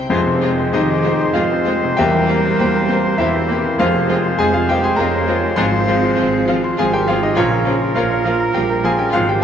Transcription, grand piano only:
Already playing: C2 C3 G3 E4 C5
0.10 F2 C4 G#4 C5
0.27 C3
0.43 G#3
0.59 C4
0.73 D#4 C5 D#5
0.90 G#4
1.06 C5
1.21 C6
1.33 F4 C5 F5
1.52 C4
1.67 G#3
1.84 C3
1.97 E2 G4 E5 G5
2.16 E3
2.30 A#3
2.46 C4
2.61 C5
2.76 A#4
2.90 C5
3.04 C6
3.18 E4 C5 E5
3.34 C4
3.48 A#3
3.64 E3
3.79 F2 F4 C5 F5
3.94 C3
4.10 G#3
4.25 F4
4.39 G#4 C5 G#5
4.54 F4 G#4 F5
4.69 G4 F5 G5
4.84 G#4 G#5 C6
4.96 A#4 F5 A#5
5.14 C5
5.28 F4
5.44 G#3
5.56 G#2 C5 G#5 C6
5.72 F3
5.88 G#3
6.02 F4
6.18 C5
6.33 G#4
6.48 F5
6.64 C6
6.79 G#4 F5 G#5
6.93 G4 C5 G5
7.08 F4 F5
7.23 G#3 D#4 D#5
7.37 A#2 C#4 A#4 C#5
7.51 F3
7.66 C#4
7.81 F4
7.96 F4 A#4 C#5 F5
8.11 C#5
8.25 F5
8.40 A#5
8.54 G4 F5 G5
8.70 A#4
8.85 F4 G#4 G#5
8.98 C#4 G4 G5
9.13 G#2 F4 F5
9.29 G#3 G4 G5

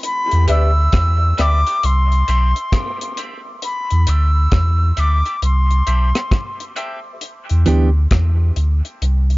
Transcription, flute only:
0.05 B5
0.51 E6
1.41 D6
1.85 C6
3.64 B5
4.09 E6
5.00 D6
5.45 C6

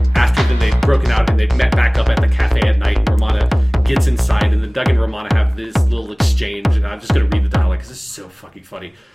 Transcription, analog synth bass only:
0.16 B1
0.27 B1
0.60 B1
0.72 B1
1.05 B1
1.16 A1
1.50 B1
1.61 B1
1.95 B1
2.06 B1
2.40 B1
2.51 B1
2.84 B1
2.95 A1
3.29 B1
3.40 B1
3.74 B1
3.85 B1
4.19 B1
4.30 B1

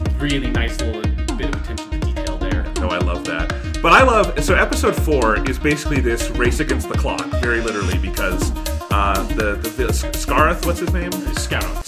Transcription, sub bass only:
0.20 D#1
0.30 D#1
0.44 D#1
0.79 D#2
1.18 A#1
1.28 D#1
1.43 D#1
1.67 D#2
1.92 F#1
2.16 D#1
2.27 D#1
2.41 D#1
2.76 D#2
3.39 D#1
3.64 D#2
3.74 D#1
4.13 D#1
4.23 D#1
4.38 D#1
4.73 D#2
5.12 A#1
5.22 D#1
5.36 D#1
5.61 D#2
5.85 F#1
6.10 D#1
6.20 D#1
6.34 D#1
6.69 D#2
7.33 C#2
7.57 D#1
7.82 D#2
8.07 D#1
8.17 D#1
8.31 D#1
8.66 D#2
9.05 A#1
9.15 D#1
9.30 D#1
9.54 D#2
9.79 F#1
10.03 D#1
10.14 D#1
10.28 D#1
10.63 D#2
11.26 D#1
11.51 D#2
11.61 D#1

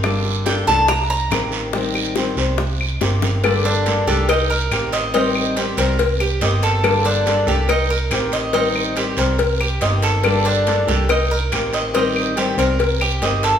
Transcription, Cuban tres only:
0.46 G5
0.67 A5
0.89 A#5
1.10 A#5
3.65 D4
4.07 G4
4.29 D#4
4.50 A#4
4.93 D#5
5.14 D#4
5.57 G4
5.78 A#4
6.20 G4
6.42 D#5
6.63 A4
7.06 D4
7.48 G4
7.69 D#4
7.90 A#4
8.33 D#5
8.54 D#4
8.97 G4
9.18 A#4
9.61 G4
9.82 D#5
10.03 A4
10.46 D4
10.88 G4
11.10 D#4
11.31 A#4
11.74 D#5
11.95 D#4
12.37 G4
12.59 A#4
13.01 G4
13.23 D#5
13.44 A4

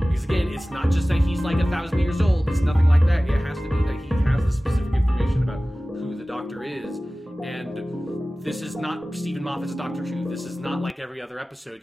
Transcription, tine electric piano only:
0.29 G#3 D#4 F4 C5
0.84 F3 C#4 D#4 C5
1.11 F3 C#4 D#4 C5
1.53 F3 C#4 D#4 C5
1.92 F3 C#4 D#4 C5
2.47 F3 C#4 D#4 C5
3.02 F3 C#4 D#4 C5
3.29 G#3 C4 G4 A#4
3.71 G#3 C4 G4 A#4
4.11 G#3 C4 G4 A#4
4.65 G#3 C4 G4 A#4
5.20 G#3 C4 G4 A#4
5.47 G#3 D#4 F4 C5
5.89 G#3 D#4 F4 C5
6.29 G#3 D#4 F4 C5
6.84 G#3 D#4 F4 C5
7.38 G#3 D#4 F4 C5
7.66 G#3 D#4 F4 C5
8.08 G#3 D#4 F4 C5
8.47 G#3 D#4 F4 C5
9.02 G#3 D#4 F4 C5
9.56 F3 C#4 D#4 C5
9.83 F3 C#4 D#4 C5
10.26 F3 C#4 D#4 C5
10.65 F3 C#4 D#4 C5

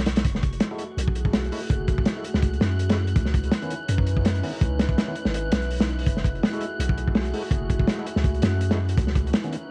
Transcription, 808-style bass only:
Already playing: B1
0.25 F#1
0.97 B1
1.70 F#1
2.35 C#2
2.61 F#2
3.16 C#2
3.89 F#2
4.61 C#2
5.26 G#1
5.52 B1
6.06 F#1
6.79 B1
7.51 F#1
8.16 C#2
8.43 F#2
8.97 C#2

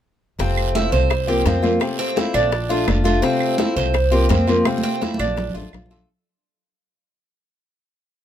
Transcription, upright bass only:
0.39 F1
0.92 C2
1.45 F2
2.34 A#1
2.87 F1
3.76 C2
4.30 F2
5.19 A#1
5.54 A1
5.73 A#1

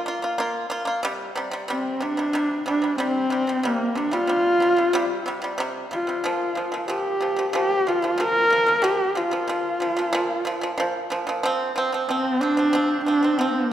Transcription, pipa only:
0.06 A#3 F4
0.22 A#3 F4
0.38 A#3 F4
0.70 A#3 F4
0.85 A#3 F4
1.03 C3 G3
1.35 C3 G3
1.51 C3 G3
1.68 C3 G3
2.00 C3 G3
2.17 C3 G3
2.33 C3 G3
2.66 C3 G3
2.82 C3 G3
2.98 C3 G3
3.30 C3 G3
3.47 C3 G3
3.63 C3 G3
3.95 C3 G3
4.11 C3 G3
4.27 C3 G3
4.60 C3 G3
4.76 C3 G3
4.93 C3 G3
5.26 C3 G3
5.42 C3 G3
5.58 C3 G3
5.91 C3 G3
6.07 C3 G3
6.24 A#2 F3
6.55 A#2 F3
6.72 A#2 F3
6.88 A#2 F3
7.21 A#2 F3
7.36 A#2 F3
7.53 A#2 F3
7.87 A#2 F3
8.02 A#2 F3
8.18 A#2 F3
8.50 A#2 F3
8.66 A#2 F3
8.82 A#2 F3
9.15 A#2 F3
9.31 A#2 F3
9.48 A#2 F3
9.80 A#2 F3
9.97 A#2 F3
10.13 A#2 F3
10.45 A#2 F3
10.61 A#2 F3
10.78 A#2 F3
11.10 A#2 F3
11.27 A#2 F3
11.43 F3 C4
11.76 F3 C4
11.92 F3 C4
12.09 F3 C4
12.41 F3 C4
12.57 F3 C4
12.73 F3 C4
13.06 F3 C4
13.23 F3 C4
13.39 F3 C4

